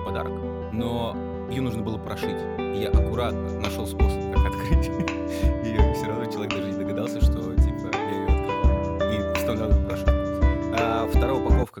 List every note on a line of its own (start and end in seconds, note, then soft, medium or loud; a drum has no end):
0.00 0.27 G3 soft
0.00 2.55 B4 medium
0.07 1.47 E2 medium
0.07 0.62 G4 medium
0.27 0.98 G3 soft
0.43 0.78 B3 medium
0.62 1.48 G4 medium
0.79 1.13 B3 medium
0.98 1.33 G3 medium
1.14 1.85 B3 medium
1.34 1.69 G3 soft
1.48 2.92 E2 medium
1.48 2.06 G4 medium
1.69 2.41 G3 soft
1.86 2.21 B3 medium
2.06 4.72 G4 medium
2.22 2.57 B3 medium
2.22 2.58 A4 medium
2.41 2.76 G3 soft
2.58 3.63 B3 medium
2.58 3.98 G4 medium
2.77 3.29 G3 soft
2.92 5.79 E2 medium
2.92 5.74 G3 medium
2.92 5.75 E4 medium
2.92 5.76 D5 medium
2.92 kick loud
2.92 shaker medium
3.13 shaker soft
3.29 3.99 G3 medium
3.29 shaker soft
3.48 shaker soft
3.64 4.36 D4 medium
3.64 finger snap medium
3.64 shaker medium
3.85 shaker medium
3.99 6.14 G3 medium
3.99 4.37 G4 medium
3.99 kick medium
3.99 shaker medium
4.21 shaker soft
4.36 5.06 D4 medium
4.36 5.75 B4 medium
4.36 kick medium
4.36 shaker medium
4.55 shaker medium
4.72 5.42 E4 medium
4.72 kick medium
4.92 shaker soft
5.07 6.51 D4 medium
5.07 finger snap medium
5.07 shaker medium
5.27 shaker soft
5.43 6.54 E4 medium
5.43 kick medium
5.64 shaker soft
5.77 8.64 A2 medium
5.77 8.59 A3 medium
5.77 8.60 G4 medium
5.77 6.46 A4 medium
5.77 8.61 D5 medium
5.77 kick loud
5.77 shaker medium
5.99 shaker soft
6.14 6.86 G3 medium
6.34 shaker soft
6.51 7.22 D4 medium
6.51 finger snap loud
6.51 shaker medium
6.71 shaker medium
6.86 9.00 G3 medium
7.07 finger snap soft
7.07 shaker soft
7.22 7.94 D4 medium
7.22 kick medium
7.22 shaker medium
7.41 shaker medium
7.58 8.28 E4 medium
7.58 kick loud
7.58 shaker soft
7.78 shaker medium
7.93 9.35 D4 medium
7.93 8.30 A4 medium
7.93 finger snap medium
7.93 shaker medium
8.12 shaker soft
8.28 9.38 E4 medium
8.28 8.49 G4 medium
8.28 kick medium
8.28 shaker soft
8.49 9.00 B4 medium
8.49 shaker soft
8.62 11.50 E2 medium
8.62 11.45 G3 medium
8.62 11.46 E4 medium
8.62 kick loud
8.62 shaker medium
8.67 11.47 D5 medium
8.83 shaker soft
8.99 9.71 G3 medium
8.99 10.03 D5 loud
8.99 shaker medium
9.19 shaker soft
9.35 10.06 D4 medium
9.35 finger snap loud
9.35 shaker medium
9.56 shaker medium
9.71 11.63 G3 medium
9.71 kick medium
9.71 shaker medium
9.90 finger snap soft
9.90 shaker soft
10.06 10.78 D4 medium
10.06 10.42 D5 medium
10.06 kick medium
10.06 shaker medium
10.25 shaker medium
10.41 11.13 E4 medium
10.41 10.52 B4 medium
10.41 kick medium
10.41 shaker medium
10.62 shaker medium
10.78 11.63 D4 medium
10.78 11.13 A4 medium
10.78 finger snap loud
10.78 shaker medium
10.97 shaker soft
11.14 11.57 E4 medium
11.14 11.63 G4 medium
11.14 kick medium
11.14 shaker soft
11.34 shaker soft
11.48 11.63 D3 medium
11.48 11.63 G3 medium
11.48 11.63 D4 medium
11.48 11.63 C5 medium
11.48 kick loud
11.48 shaker medium